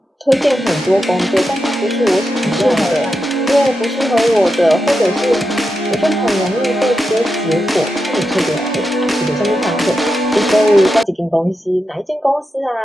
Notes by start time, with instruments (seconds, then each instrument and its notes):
0.32 analog synth pad A#3 C#4 C5 G#5, kick, ride
0.41 snare
0.50 ride
0.67 snare, ride
0.85 kick, ride
1.03 ride
1.19 snare, ride
1.37 snare, ride
1.47 kick
1.56 ride
1.64 snare
1.73 ride
1.90 ride
2.07 snare, ride
2.26 ride
2.35 snare
2.43 ride
2.52 snare
2.60 kick, ride
2.69 snare
2.78 snare, ride
2.87 kick
2.95 ride
3.04 ride
3.13 kick, ride
3.22 snare
3.31 ride
3.48 snare, ride
3.65 kick, ride
3.84 ride
4.00 snare, ride
4.18 snare, ride
4.27 kick
4.36 ride
4.45 snare
4.53 analog synth pad G#3 F4 D#5 G5, ride
4.71 ride
4.88 snare, ride
5.05 ride
5.16 snare
5.23 ride
5.32 snare
5.41 kick, ride
5.50 snare
5.58 snare, ride
5.68 kick
5.76 ride
5.85 ride
5.93 kick, ride
6.03 snare
6.11 ride
6.28 snare, ride
6.46 kick, ride
6.64 ride
6.82 snare, ride
6.99 snare, ride
7.08 kick
7.17 ride
7.25 snare
7.34 ride
7.51 ride
7.69 snare, ride
7.86 analog synth pad B3 D4 C#5 A5, ride
7.96 snare
8.05 ride
8.13 snare
8.22 kick, ride
8.31 snare
8.39 snare, ride
8.48 kick
8.57 ride
8.66 ride
8.74 kick, ride
8.84 snare
8.92 ride
9.09 snare, ride
9.27 kick, ride
9.45 ride
9.62 snare, ride
9.80 snare, ride
9.89 kick
9.98 snare, ride
10.06 snare, ride
10.14 ride
10.32 snare, ride
10.37 snare, ride
10.42 snare, ride
10.49 snare, ride
10.67 ride
10.76 snare
10.85 snare, ride
10.94 snare, ride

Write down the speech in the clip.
推荐很多工作，但那不是我想要的，对，不适合我的，或者是我就很容易被追结果，开始吹掉啊被，啊吹掉下面堂亏，你都会多几间公司，哪一间公司啊，